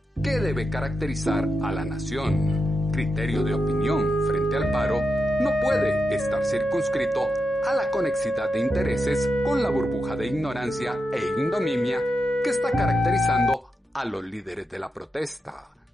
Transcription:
0.16 G#1
1.26 C#4 E4
2.26 G#1
3.33 C4 F#4 G#4
4.61 C#2 D#5
5.70 G#2
6.20 C#5
8.70 C#2 B4
9.68 C#3
10.65 A4
11.63 B4
12.73 A#1 G5

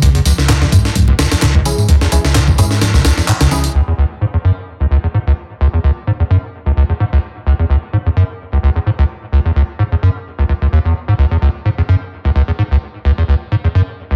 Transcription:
Already playing: C#3
0.02 C#2, kick, closed hi-hat, tambourine
0.15 E2, closed hi-hat
0.25 C#2, closed hi-hat, tambourine, high conga
0.38 C#2, snare, tambourine
0.49 G#2, snare, clap, closed hi-hat, tambourine
0.61 E2, snare, high conga
0.72 F#2 G#2, kick, closed hi-hat, tambourine
0.85 snare, tambourine
0.95 G#2, kick, closed hi-hat, tambourine, high conga
1.08 C#2, low conga
1.19 C#2, snare, closed hi-hat, tambourine
1.32 E2, snare, closed hi-hat, tambourine, high conga
1.42 C#2 G#2, snare, clap, closed hi-hat, tambourine
1.55 C#2, kick
1.65 C#4 E4 G#4, closed hi-hat, tambourine, high conga
1.78 G#2, tambourine
1.89 C#2, kick, closed hi-hat, tambourine
2.01 E2, snare, tambourine
2.12 C#2 C#4 E4 G#4, closed hi-hat, tambourine, high conga
2.25 C#2, snare, tambourine
2.35 G#2, snare, clap, closed hi-hat, tambourine
2.48 E2, kick, tambourine, high conga
2.58 F#2 G#2 C#4 E4 G#4, closed hi-hat, tambourine
2.71 snare, tambourine
2.82 snare, closed hi-hat, tambourine, high conga
2.94 C#2, snare, tambourine, low conga
3.05 C#2, snare, closed hi-hat, tambourine
3.17 E2, snare, tambourine, high conga
3.28 G#2, clap, closed hi-hat, tambourine
3.41 C#2 C#3, snare, closed hi-hat, tambourine
3.51 C#2 C#4 E4 G#4, snare, tambourine, high conga
3.64 closed hi-hat, tambourine
3.75 C#2
3.88 E2
3.98 C#2
4.21 G#2
4.34 E2
4.44 F#2
4.80 C#2
4.91 C#2
5.04 E2
5.14 G#2
5.27 C#2
5.61 C#2
5.73 E2
5.84 C#2
6.07 G#2
6.20 E2
6.30 F#2
6.66 C#2
6.77 C#2
6.89 E2
7.00 G#2
7.13 C#2
7.47 C#2
7.59 E2
7.70 C#2
7.93 G#2
8.06 E2
8.17 F#2
8.53 C#2
8.63 C#2
8.76 E2
8.86 G#2
8.99 C#2
9.32 C#2
9.45 E2
9.56 C#2
9.79 G#2
9.92 E2
10.03 F#2
10.39 C#2
10.49 C#2
10.62 C#2
10.73 D#2
10.85 E2
11.08 G#2
11.18 C#2
11.31 E2
11.42 C#2
11.65 G#2
11.78 E2
11.89 F#2
12.25 C#2
12.36 C#2
12.48 E2
12.59 G#2
12.71 C#2
13.05 C#2
13.18 E2
13.28 C#2
13.52 G#2
13.64 E2
13.75 F#2
14.11 C#2

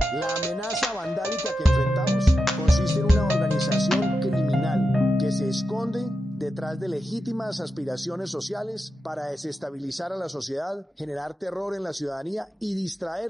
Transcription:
0.01 F5, closed hi-hat
0.22 C5, closed hi-hat
0.29 closed hi-hat
0.35 closed hi-hat
0.42 D#5, closed hi-hat
0.63 closed hi-hat
0.70 F5, closed hi-hat
0.77 closed hi-hat
0.83 clap, closed hi-hat
1.04 D#5
1.25 D5, closed hi-hat
1.31 closed hi-hat
1.38 closed hi-hat
1.45 C5, closed hi-hat
1.66 C3 C5, kick, closed hi-hat
1.86 D#3 C5
2.07 G3 D5, closed hi-hat
2.27 C4, kick, closed hi-hat
2.38 D#5
2.48 C5, clap, closed hi-hat
2.68 C3 D5, kick, closed hi-hat
2.88 D#3, closed hi-hat
3.09 G3 C5, kick, closed hi-hat
3.30 C3 D#5, closed hi-hat
3.50 D#3 C5, closed hi-hat
3.61 closed hi-hat
3.71 G3 D#5, closed hi-hat
3.92 C4, clap, closed hi-hat
4.02 F5, closed hi-hat
4.13 C5
4.33 C3 D#5
4.53 D#3 F5
4.74 G3
4.88 C3 D#3
4.94 G3 D#5
5.00 C4

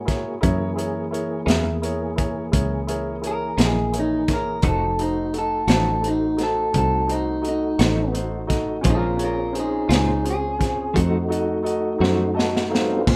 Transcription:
Already playing: G#2 A#3 F#4 G#4
0.05 E4 G#4 A#4 C#5, kick, closed hi-hat
0.10 snare
0.41 F#2 E3 A#3 E4 G#4 A#4 C#5, kick, closed hi-hat
0.76 E4 G#4 A#4 C#5, closed hi-hat
1.11 E4 G#4 A#4 C#5, closed hi-hat
1.46 E2 F#2 E3 A#3 C#4 E4 G#4 A#4 E5, closed hi-hat
1.50 snare
1.82 E4 G#4 A#4 C#5, closed hi-hat
2.16 E4 G#4 A#4 C#5, kick, closed hi-hat
2.52 C#2 E4 G#4 A#4 C#5, kick, closed hi-hat
2.87 E4 G#4 A#4 C#5, closed hi-hat
3.22 E4 G#4 A#4 C#5, closed hi-hat
3.27 A#4
3.58 A#1 F#2 E3 A#3 C#4 E4 G#4 A#4 D#5, snare, closed hi-hat
3.65 G#4
3.93 E4 G#4 A#4 C#5, closed hi-hat
4.00 D#4
4.28 E4 G#4 A#4 C#5, kick, snare, closed hi-hat
4.33 A#4
4.62 F1 F3 A3 D#4 F#4 A4 C5, kick, closed hi-hat
4.68 A4
4.99 D#4 F#4 A4 C5, closed hi-hat
5.33 D#4 F#4 A4 D#5, closed hi-hat
5.39 A4
5.67 A1 F3 A3 D#4 F#4 A4 C5, snare, closed hi-hat
5.74 A4
6.01 D#4 F#4 A4 C5, closed hi-hat
6.08 D#4
6.37 D#4 F#4 A4 C5, snare, closed hi-hat
6.43 A4
6.72 C2 D#4 F#4 A4 C5, kick, closed hi-hat
6.78 A4
7.07 D#4 F#4 A4 C5, closed hi-hat
7.12 D#4
7.42 D#4 F#4 A4 D#5, closed hi-hat
7.49 D#4
7.78 A1 F3 A3 D#4 F#4 A4 C5, snare, closed hi-hat
8.12 D#4 F#4 A4 C5, closed hi-hat
8.47 D#4 F#4 A4 D#5, kick, closed hi-hat
8.51 snare
8.81 A#1 A#2 C4 C#4 F4 G#4 C5, kick, closed hi-hat
8.85 G#3 C#4 F4
8.90 F4 A#4
9.17 C#4 F4 G#4 C#5, closed hi-hat
9.23 F4 A#4
9.53 C#4 F4 G#4 C5, closed hi-hat
9.59 D#4 G#4
9.88 C#2 A#2 G#3 C#4 F4 G#4 C5, closed hi-hat
9.92 D#4 G#4, snare
10.25 C#4 F4 G#4 C5, closed hi-hat
10.30 G#4
10.59 C#4 F4 G#4 C5, kick, snare, closed hi-hat
10.93 F2 F3 A3 D#4 F#4 A4 C5, kick, closed hi-hat
11.29 D#4 F#4 A4 D#5, closed hi-hat
11.63 D#4 F#4 A4 D#5, closed hi-hat
11.98 F#2 A3 D#4 F#4 A4 C5
12.03 F3, snare
12.34 D#4 F#4 A4 D#5 A5
12.39 snare
12.57 snare
12.70 D#4 F#4 A4 C5 F5
12.75 G3, snare
12.79 A3 B3
12.84 C4 D4
12.90 E4 F4
12.96 G4 A4
13.02 B4 C5
13.06 A#2 C#3 G#3 C4 G#4, kick, crash

